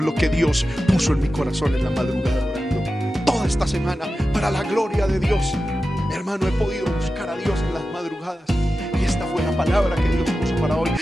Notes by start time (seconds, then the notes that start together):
Already playing: A#3 C#4 F4 G#4 F5
0.01 muted clean electric guitar stroke, closed hi-hat
0.15 C#4 G#4 A#4 D#5, kick, closed hi-hat
0.31 A#1, muted clean electric guitar stroke, snare, closed hi-hat
0.45 A#2 C#5, muted clean electric guitar stroke, kick, closed hi-hat
0.61 C#4 G#4 A#4, closed hi-hat
0.76 muted clean electric guitar stroke, snare, closed hi-hat
0.91 A#1 C#4 G#4 A#4, closed hi-hat
1.06 G#1 C4 D#4 F#4 A#4, kick, closed hi-hat
1.21 G1, muted clean electric guitar stroke, snare, closed hi-hat
1.36 G#1 C4 F#4 A#4, closed hi-hat
1.50 closed hi-hat
1.65 C5, muted clean electric guitar stroke, kick, snare, closed hi-hat
1.81 G#1 C4 D#4 F#4 A#4 C5, closed hi-hat
1.96 C2, snare, closed hi-hat
2.10 muted clean electric guitar stroke, closed hi-hat
2.25 C4 F#4 A#4 D#5, kick, open hi-hat
2.40 C4 D#4 F#4 A#4, muted clean electric guitar stroke, closed hi-hat
2.55 C4 F#4 C5 F5, closed hi-hat
2.70 G#1, muted clean electric guitar stroke, snare, closed hi-hat
2.85 G#2 F#5, muted clean electric guitar stroke, closed hi-hat
3.00 C4 F#4 A#4, closed hi-hat
3.14 A#1, snare, closed hi-hat
3.29 C4 F#4 A#4, closed hi-hat
3.44 C#2 C#4 D#4 F4 G#4 B4, kick, closed hi-hat
3.59 muted clean electric guitar stroke, snare, closed hi-hat
3.73 C#4 F4 B4, closed hi-hat
3.90 closed hi-hat
4.03 C#4 F4 B4 F5, snare, closed hi-hat
4.18 C#2 C#4 D#4 F4 G#4 C#5, kick, closed hi-hat
4.33 C#2, muted clean electric guitar stroke, snare, closed hi-hat
4.48 D#4 F4 G#4 B4, muted clean electric guitar stroke, closed hi-hat
4.62 C#4 F4 B4 G#5, open hi-hat
4.77 muted clean electric guitar stroke, closed hi-hat
4.93 C#4 F4 B4, kick, closed hi-hat
5.08 C#2, muted clean electric guitar stroke, snare, closed hi-hat
5.23 C#3 G5, muted clean electric guitar stroke, kick, closed hi-hat
5.38 C#4 F4 B4, closed hi-hat
5.53 A1 C4 E4 G4 B4, muted clean electric guitar stroke, snare, closed hi-hat
5.68 B1 C4 G4 B4, closed hi-hat
5.82 F#1 C4 G4 B4 B5, closed hi-hat
5.97 G1, muted clean electric guitar stroke, snare, closed hi-hat
6.41 G#1 B3 D#4 F#4 A#4 B4, kick, snare, crash
6.85 G#1 B3 D#4 F#4 A#4, kick, snare
7.03 D#5
7.33 G#4
7.44 G#1 B3 D#4 F#4 B4, kick, snare, crash
7.53 A#4
8.48 G#1 B3 D#4 F4 A#4 F5, kick, closed hi-hat, crash
8.63 closed hi-hat
8.78 B3 F4 A#4, snare, closed hi-hat
8.92 G#2 B3 D#4 F4 B4 C#5, kick, closed hi-hat
9.07 muted clean electric guitar stroke, snare, closed hi-hat
9.22 B3 D#4 F4 B4, muted clean electric guitar stroke, closed hi-hat
9.37 D#2 B3 F4 A#4 D#5, open hi-hat
9.52 muted clean electric guitar stroke, closed hi-hat
9.66 B3 F4 A#4 C#5, kick, closed hi-hat
9.81 B3 D#4 F4 A#4, muted clean electric guitar stroke, snare, closed hi-hat
9.97 D#2 B4, muted clean electric guitar stroke, kick, closed hi-hat
10.11 B3 F4 A#4, closed hi-hat
10.26 B3 D#4 F4 G#4 A#4, muted clean electric guitar stroke, snare, closed hi-hat
10.40 B1 B3 F4 A#4, closed hi-hat
10.55 G#1 B3 F4 A#4, closed hi-hat
10.71 A1, muted clean electric guitar stroke, snare, closed hi-hat
10.85 A#1 C4 D4 F4 G#4 G#5, closed hi-hat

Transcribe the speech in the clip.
es lo que Dios puso en mi corazón en la madrugada orando. Toda esta semana, para la gloria de Dios, Hermano, he podido buscar a Dios en las madrugadas. Y esta fue la palabra que Dios puso para hoy.